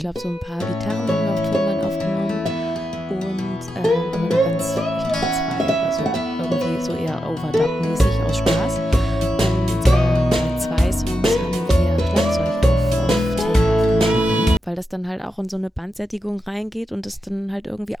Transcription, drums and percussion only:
8.00 kick, closed hi-hat
8.46 snare, closed hi-hat
8.92 kick, closed hi-hat
9.21 closed hi-hat
9.39 snare, closed hi-hat
9.68 closed hi-hat
9.85 kick, closed hi-hat
10.32 snare, closed hi-hat
10.78 kick, closed hi-hat
11.06 closed hi-hat
11.24 snare, closed hi-hat
11.53 closed hi-hat
11.70 kick, closed hi-hat
12.16 snare, closed hi-hat
12.63 kick, closed hi-hat
12.91 closed hi-hat
13.09 snare, closed hi-hat
13.37 closed hi-hat
13.55 kick, closed hi-hat
14.01 snare, closed hi-hat
14.47 kick, closed hi-hat

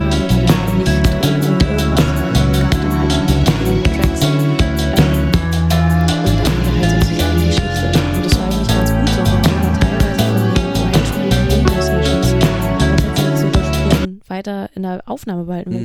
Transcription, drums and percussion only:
0.11 closed hi-hat
0.29 closed hi-hat, shaker
0.47 snare, closed hi-hat, shaker
0.67 shaker
0.86 closed hi-hat
1.04 kick, closed hi-hat, shaker
1.23 closed hi-hat, shaker
1.42 closed hi-hat, shaker
1.60 kick, closed hi-hat
1.78 closed hi-hat, shaker
1.97 snare, closed hi-hat, shaker
2.16 shaker
2.35 closed hi-hat, shaker
2.54 closed hi-hat, shaker
2.72 kick, closed hi-hat, shaker
2.91 shaker
3.10 closed hi-hat
3.28 closed hi-hat, shaker
3.46 snare, closed hi-hat, shaker
3.66 shaker
3.85 kick, closed hi-hat
4.02 kick, closed hi-hat, shaker
4.21 closed hi-hat, shaker
4.39 shaker
4.59 kick, closed hi-hat
4.77 closed hi-hat, shaker
4.96 snare, closed hi-hat, shaker
5.14 shaker
5.33 kick, closed hi-hat, shaker
5.52 closed hi-hat, shaker
5.70 closed hi-hat, shaker
5.90 shaker
6.09 closed hi-hat
6.26 closed hi-hat, shaker
6.45 snare, closed hi-hat, shaker
6.64 shaker
6.83 closed hi-hat
7.01 kick, closed hi-hat, shaker
7.19 closed hi-hat, shaker
7.38 shaker
7.57 kick, closed hi-hat
7.76 closed hi-hat, shaker
7.93 snare, closed hi-hat, shaker
8.14 shaker
8.32 kick, closed hi-hat, shaker
8.51 closed hi-hat, shaker
8.69 closed hi-hat, shaker
8.88 shaker
9.07 closed hi-hat
9.25 closed hi-hat, shaker
9.44 snare, closed hi-hat, shaker
9.63 shaker
9.81 kick, closed hi-hat
10.00 kick, closed hi-hat, shaker
10.19 closed hi-hat, shaker
10.37 shaker
10.56 kick, closed hi-hat
10.75 closed hi-hat, shaker
10.94 snare, closed hi-hat, shaker
11.12 shaker
11.31 closed hi-hat, shaker
11.50 closed hi-hat, shaker
11.68 kick, closed hi-hat, shaker
11.88 shaker
12.05 closed hi-hat
12.23 closed hi-hat, shaker
12.41 snare, closed hi-hat, shaker
12.62 shaker
12.80 closed hi-hat
12.98 kick, closed hi-hat, shaker
13.16 closed hi-hat, shaker
13.37 shaker
13.53 kick, closed hi-hat
13.73 closed hi-hat, shaker
13.90 snare, closed hi-hat, shaker

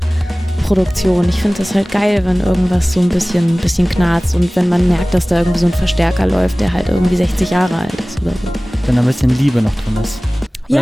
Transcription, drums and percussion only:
0.02 snare, closed hi-hat
0.11 closed hi-hat, open hi-hat
0.21 kick, closed hi-hat
0.30 snare, closed hi-hat, open hi-hat
0.39 snare, closed hi-hat
0.48 closed hi-hat, open hi-hat
0.58 snare
0.67 kick, closed hi-hat, open hi-hat
0.77 snare
0.85 kick, closed hi-hat, open hi-hat
1.05 snare, closed hi-hat, open hi-hat
1.15 closed hi-hat
1.22 snare, closed hi-hat, open hi-hat
1.28 snare, open hi-hat
1.34 snare, open hi-hat
1.37 snare, open hi-hat
1.41 snare, closed hi-hat, open hi-hat
1.52 snare, closed hi-hat
1.61 snare, closed hi-hat, open hi-hat
1.71 snare, open hi-hat
1.79 closed hi-hat
1.89 snare, closed hi-hat, open hi-hat
1.98 snare, open hi-hat
2.08 closed hi-hat
2.16 kick, closed hi-hat, open hi-hat
2.27 snare
2.35 closed hi-hat, open hi-hat
2.46 closed hi-hat
2.54 snare, closed hi-hat, open hi-hat
2.64 snare
2.73 closed hi-hat, open hi-hat
2.83 closed hi-hat
2.92 closed hi-hat, open hi-hat
3.02 closed hi-hat
3.10 snare, closed hi-hat, open hi-hat
3.21 snare, open hi-hat
3.29 snare, closed hi-hat, open hi-hat
3.40 snare, closed hi-hat
3.48 closed hi-hat, open hi-hat
3.58 snare
3.67 kick, closed hi-hat, open hi-hat
3.78 snare
3.86 snare, open hi-hat
3.96 closed hi-hat
4.04 snare, closed hi-hat, open hi-hat
4.14 snare, closed hi-hat, open hi-hat
4.23 closed hi-hat, open hi-hat
4.33 snare, closed hi-hat
4.42 closed hi-hat, open hi-hat
4.61 snare, closed hi-hat, open hi-hat
4.72 snare, open hi-hat
4.79 snare, open hi-hat
4.89 snare, closed hi-hat, open hi-hat
4.98 snare, closed hi-hat, open hi-hat
5.08 snare, closed hi-hat
5.17 kick, closed hi-hat, open hi-hat
5.27 snare
5.36 closed hi-hat, open hi-hat
5.47 closed hi-hat
5.54 snare, closed hi-hat, open hi-hat
5.65 snare
5.73 snare, closed hi-hat, open hi-hat
5.83 closed hi-hat
5.92 closed hi-hat, open hi-hat
6.02 snare, closed hi-hat
6.11 closed hi-hat, open hi-hat
6.21 kick, closed hi-hat
6.30 snare, closed hi-hat, open hi-hat
6.39 snare, closed hi-hat
6.48 closed hi-hat, open hi-hat
6.58 snare
6.67 kick, closed hi-hat, open hi-hat
6.77 snare
6.85 kick, closed hi-hat, open hi-hat
7.05 snare, closed hi-hat, open hi-hat
7.15 closed hi-hat
7.23 snare, closed hi-hat, open hi-hat
7.29 snare, open hi-hat
7.33 snare, open hi-hat
7.37 snare, open hi-hat
7.42 snare, closed hi-hat, open hi-hat
7.52 snare, closed hi-hat
7.61 snare, closed hi-hat, open hi-hat
7.71 snare, open hi-hat
7.79 closed hi-hat
7.89 snare, closed hi-hat, open hi-hat
7.98 snare, open hi-hat
8.08 closed hi-hat
8.17 kick, closed hi-hat, open hi-hat
8.27 snare
8.35 closed hi-hat, open hi-hat
8.46 closed hi-hat
8.54 snare, closed hi-hat, open hi-hat
8.65 snare
8.73 snare, closed hi-hat, open hi-hat
8.83 snare, closed hi-hat, open hi-hat
8.92 snare, closed hi-hat, open hi-hat
9.02 snare, closed hi-hat, open hi-hat
9.11 closed hi-hat, open hi-hat
9.21 kick
9.29 snare, closed hi-hat, open hi-hat
9.40 snare, closed hi-hat
9.48 snare, closed hi-hat, open hi-hat
9.58 snare, closed hi-hat
9.67 snare, closed hi-hat, open hi-hat
9.77 snare, closed hi-hat
9.86 snare, open hi-hat
9.96 closed hi-hat
10.04 snare, closed hi-hat, open hi-hat
10.15 snare, closed hi-hat
10.22 snare, closed hi-hat, open hi-hat
10.33 snare, closed hi-hat
10.42 snare, closed hi-hat, open hi-hat

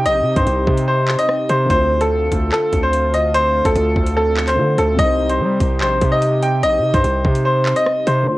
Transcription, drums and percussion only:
0.06 closed hi-hat
0.36 kick, closed hi-hat
0.47 closed hi-hat
0.67 kick
0.78 closed hi-hat
1.08 clap
1.19 closed hi-hat
1.29 cross-stick
1.49 closed hi-hat
1.70 kick, closed hi-hat
2.01 closed hi-hat
2.32 kick, closed hi-hat
2.52 clap
2.73 kick, closed hi-hat
2.93 closed hi-hat
3.14 closed hi-hat
3.34 closed hi-hat
3.65 kick, closed hi-hat
3.75 closed hi-hat
3.96 kick
4.06 closed hi-hat
4.37 clap
4.47 clap, closed hi-hat
4.78 closed hi-hat
4.99 kick, closed hi-hat
5.29 closed hi-hat
5.60 kick, closed hi-hat
5.81 clap
6.01 kick, closed hi-hat
6.22 closed hi-hat
6.42 closed hi-hat
6.63 closed hi-hat
6.94 kick, closed hi-hat
7.04 closed hi-hat
7.25 kick
7.35 closed hi-hat
7.66 clap
7.76 closed hi-hat
7.86 cross-stick
8.07 closed hi-hat

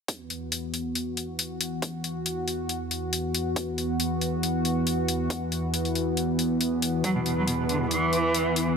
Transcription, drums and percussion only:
0.08 kick, closed hi-hat
0.30 closed hi-hat
0.52 closed hi-hat
0.74 closed hi-hat
0.95 closed hi-hat
1.17 closed hi-hat
1.39 closed hi-hat
1.61 closed hi-hat
1.82 kick, closed hi-hat
2.04 closed hi-hat
2.26 closed hi-hat
2.48 closed hi-hat
2.69 closed hi-hat
2.91 closed hi-hat
3.13 closed hi-hat
3.35 closed hi-hat
3.56 kick, closed hi-hat
3.78 closed hi-hat
4.00 closed hi-hat
4.21 closed hi-hat
4.43 closed hi-hat
4.65 closed hi-hat
4.87 closed hi-hat
5.08 closed hi-hat
5.30 kick, closed hi-hat
5.52 closed hi-hat
5.74 closed hi-hat
5.85 closed hi-hat
5.95 closed hi-hat
6.17 closed hi-hat
6.39 closed hi-hat
6.61 closed hi-hat
6.82 closed hi-hat
7.04 kick, closed hi-hat
7.26 closed hi-hat
7.48 closed hi-hat
7.69 closed hi-hat
7.91 closed hi-hat
8.13 closed hi-hat
8.34 closed hi-hat
8.56 closed hi-hat

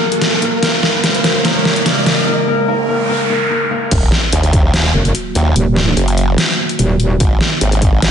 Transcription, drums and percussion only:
0.12 closed hi-hat
0.22 snare, closed hi-hat
0.42 closed hi-hat
0.63 snare, closed hi-hat
0.83 snare
1.04 snare, closed hi-hat
1.15 closed hi-hat
1.24 snare, closed hi-hat
1.45 snare, closed hi-hat
1.65 snare
1.76 closed hi-hat
1.86 snare, closed hi-hat
2.06 snare, closed hi-hat
3.91 kick, closed hi-hat, crash
4.12 snare
4.33 closed hi-hat
4.43 closed hi-hat
4.53 kick, closed hi-hat
4.74 snare, closed hi-hat
5.05 closed hi-hat
5.15 closed hi-hat
5.35 open hi-hat
5.56 closed hi-hat
5.76 snare
5.97 closed hi-hat
6.08 closed hi-hat
6.18 closed hi-hat
6.38 snare, closed hi-hat
6.69 closed hi-hat
6.79 closed hi-hat
7.00 open hi-hat
7.20 kick, closed hi-hat
7.41 snare
7.61 closed hi-hat
7.72 closed hi-hat
7.82 kick, closed hi-hat
8.02 snare, closed hi-hat

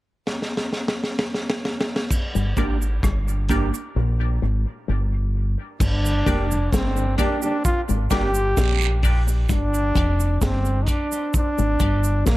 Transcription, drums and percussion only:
0.27 snare
0.42 snare
0.57 snare
0.73 snare
0.88 snare
1.04 snare
1.19 snare
1.34 snare
1.50 snare
1.65 snare
1.81 snare
1.96 snare
2.10 kick, crash, cabasa
2.36 cabasa
2.57 kick, closed hi-hat, cabasa
2.82 cabasa
3.03 kick, cross-stick, cabasa
3.28 cabasa
3.49 kick, closed hi-hat, cabasa
3.74 cabasa
5.80 kick, crash, cabasa
6.05 cabasa
6.26 kick, closed hi-hat, cabasa
6.51 cabasa
6.73 kick, snare, cabasa
6.97 cabasa
7.18 kick, closed hi-hat, cabasa
7.42 cabasa
7.65 kick, cabasa
7.89 cabasa
8.10 kick, snare, closed hi-hat, cabasa
8.34 cabasa
8.57 kick, snare, cabasa, long guiro
8.82 cabasa
9.03 kick, open hi-hat, cabasa
9.28 cabasa
9.49 kick, hi-hat pedal, cabasa
9.74 cabasa
9.96 kick, closed hi-hat, cabasa
10.20 cabasa
10.41 kick, snare, cabasa
10.65 cabasa
10.87 kick, closed hi-hat, cabasa
11.12 cabasa
11.34 kick, cabasa
11.58 cabasa
11.80 kick, closed hi-hat, cabasa
12.04 cabasa
12.27 kick, snare, cabasa, long guiro

